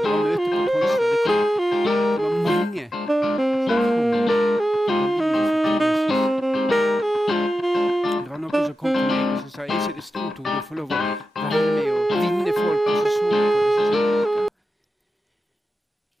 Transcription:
<<
  \new Staff \with { instrumentName = "Tenor saxophone" } { \time 4/4 \key aes \lydian \tempo 4 = 100 aes'8 f'8 c''8 bes'8 aes'8 f'8 bes'8 aes'8 | f'8 r8 d'8 c'8 bes4 bes'8 aes'8 | f'8 ees'4 ees'8 c'8 c'8 bes'8 aes'8 | f'8 f'4 r8 d'8 c'4 r8 |
r2. bes'8 aes'8 | f'8 aes'4 aes'4. bes'8 aes'8 | }
  \new Staff \with { instrumentName = "Clean electric guitar" } { \time 4/4 \key aes \lydian <aes ees' g' c''>16 r8 <aes ees' g' c''>16 r16 <aes ees' g' d''>16 r8 <aes ees' g' c''>16 r8 <aes ees' g' c''>16 <aes ees' g' d''>8 r8 | <aes d' f' c''>16 r8 <aes d' f' c''>16 r16 <aes d' f' d''>16 r8 <aes d' f' c''>16 r8 <aes d' f' c''>16 <aes d' f' d''>8 r8 | <aes ees' g' c''>16 r8 <aes ees' g' c''>16 r16 <aes ees' g' d''>16 r8 <aes ees' g' c''>16 r8 <aes ees' g' c''>16 <aes ees' g' d''>8 r8 | <aes d' f' c''>16 r8 <aes d' f' c''>16 r16 <aes d' f' d''>16 r4 r16 <aes d' f' c''>16 <aes d' f' d''>8 r8 |
<aes ees' g' c''>16 r8 <aes ees' g' c''>16 r16 <aes ees' g' d''>16 r8 <aes ees' g' c''>16 r8 <aes ees' g' c''>16 <aes ees' g' d''>8 r8 | <aes d' f' c''>16 r8 <aes d' f' c''>16 r16 <aes d' f' d''>16 r8 <aes d' f' c''>16 r8 <aes d' f' c''>16 <aes d' f' d''>8 r8 | }
>>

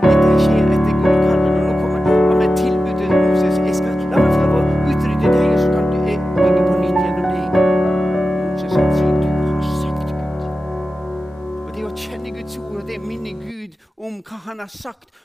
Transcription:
<<
  \new Staff \with { instrumentName = "Grand piano" } { \time 4/4 \key d \major \tempo 4 = 53 << { r1 | r2 r8 a''16 fis''16 d''16 e''16 d''8 | r1 | } \\ { <fis d' cis''>4 <fis d' cis''>4 <fis d' a'>4 <fis d' cis''>4 | <fis d' cis''>4 <fis d' b'>4 <f fis d' cis''>4 <fis d' cis''>4 | <fis d' cis''>1 | } >> }
  \new Staff \with { instrumentName = "Grand piano" } { \clef bass \time 4/4 \key d \major <d, a,>1 | <d, a,>1 | d,1 | }
>>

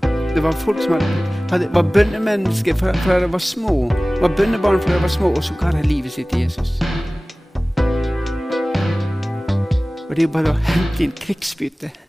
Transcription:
<<
  \new Staff \with { instrumentName = "Electric grand piano" } { \time 4/4 \key a \dorian \tempo 4 = 62 <c' e' g' b'>8. <c' e' g' b'>2.~ <c' e' g' b'>16 | <d' fis' g' b'>8. <d' fis' g' b'>2.~ <d' fis' g' b'>16 | <c' e' g' b'>8. <c' e' g' b'>2~ <c' e' g' b'>8. r8 | }
  \new Staff \with { instrumentName = "FM bass" } { \clef bass \time 4/4 \key a \dorian a,,8 r8 g,8 a,16 g,16 r8 a,16 a,,8 r8 a,,16 | e,,8 r16 d,16 d,8 e,16 d,16 r8 e,16 e,,8 r8 e,,16 | a,,8 r8 g,8 a,16 g,16 r8. a,,8 r8. | }
  \new DrumStaff \with { instrumentName = "Drums" } \drummode { \time 4/4 <hh bd>16 hh16 hh16 hh16 <hh sn>16 hh16 hh16 hh16 <hh bd sn>16 hh16 hh16 hh16 <hh sn>16 hh16 hh16 hh16 | <hh bd>16 hh16 <hh sn>16 hh16 <hh sn>16 hh16 hh16 hh16 <hh bd>16 hh16 hh16 hh16 <hh sn>16 hh16 hh16 hh16 | <hh bd tamb>16 <hh tamb>16 hh16 <hh tamb>16 <hh sn tamb>16 <hh tamb>16 hh16 <hh tamb>16 <hh bd tamb>16 <hh tamb>16 hh16 <hh tamb>16 <hh sn tamb>16 <hh tamb>16 hh16 <hh tamb>16 | }
>>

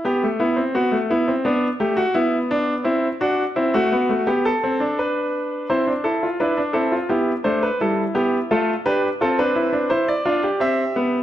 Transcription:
<<
  \new Staff \with { instrumentName = "Grand piano" } { \time 4/4 \key c \major \tempo 4 = 85 << { r1 | r1 | c''8 a'8 b'8 a'8 g'8 c''16 b'16 a'8 g'8 | a'8 b'8 a'16 b'8. c''16 d''8. e''4 | } \\ { g'8 e'8 fis'8 e'8 d'8 g'16 fis'16 e'8 d'8 | e'8 fis'8 e'16 fis'8. g'16 a'8. b'4 | e'16 d'16 e'16 f'16 e'16 d'16 e'16 f'16 e'8 d'8 e'4 | f'8 g'8 f'16 d'16 e'16 d'16 e'8 f'16 g'4~ g'16 | } >> }
  \new Staff \with { instrumentName = "Grand piano" } { \time 4/4 \key c \major b16 a16 b16 c'16 b16 a16 b16 c'16 b8 a8 b4 | c'8 d'8 c'16 a16 b16 a16 b8 c'16 d'4~ d'16 | c'8 r8 d'8 c'8 b8 a8 g8 b8 | a8 d'8 c'4 r8 d'8 c'8 b8 | }
>>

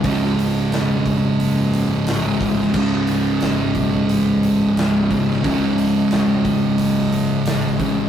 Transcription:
<<
  \new Staff \with { instrumentName = "Distorted electric guitar" } { \clef bass \time 4/4 \key cis \minor \tempo 4 = 89 <cis, gis, cis>2.~ <cis, gis, cis>8 <cis, gis, cis>8 | <cis, gis, cis>2.~ <cis, gis, cis>8 <cis, gis, cis>8 | <cis, gis, cis>2.~ <cis, gis, cis>8 <cis, gis, cis>8 | }
  \new Staff \with { instrumentName = "Distorted electric guitar" } { \clef bass \time 4/4 \key cis \minor <cis, gis, cis>1 | <cis, gis, cis>1 | <cis, gis, cis>1 | }
  \new Staff \with { instrumentName = "Fingered electric bass" } { \clef bass \time 4/4 \key cis \minor cis,,4 e,,4 fis,,4 a,,4 | cis,,4 gis,,8 b,,8 a,,4 cis,4 | cis,,4 e,,4 fis,,4 a,,4 | }
  \new DrumStaff \with { instrumentName = "Drums" } \drummode { \time 4/4 <hho bd>16 sn16 hho8 <hho sn>8 <hho bd>8 hho8 hho8 <hho sn>8 <hho bd>16 sn16 | <cymc bd>16 sn16 <hho sn>8 <hho sn>8 <hho bd>8 hho8 hho8 <hho sn>8 <hho bd>16 sn16 | <hho bd>8 hho8 <hho sn>8 <hho bd>8 hho8 hho8 <hho sn>8 <hho bd>8 | }
>>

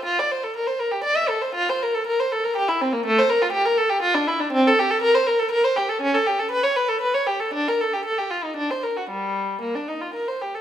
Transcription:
\new Staff \with { instrumentName = "Violin" } { \time 3/4 \key f \major \tempo 4 = 120 f'16 d''16 c''16 a'16 bes'16 c''16 bes'16 g'16 d''16 e''16 a'16 c''16 | f'16 c''16 bes'16 a'16 bes'16 c''16 a'16 bes'16 g'16 e'16 c'16 bes16 | a16 c''16 bes'16 f'16 g'16 bes'16 a'16 g'16 f'16 d'16 e'16 d'16 | \key g \minor c'16 a'16 g'16 a'16 bes'16 c''16 bes'16 a'16 bes'16 c''16 g'16 a'16 |
cis'16 a'16 g'16 a'16 b'16 cis''16 b'16 a'16 b'16 cis''16 g'16 a'16 | d'16 bes'16 a'16 g'16 a'16 g'16 f'16 ees'16 d'16 c''16 bes'16 fis'16 | g4 bes16 d'16 ees'16 f'16 bes'16 c''16 g'16 a'16 | }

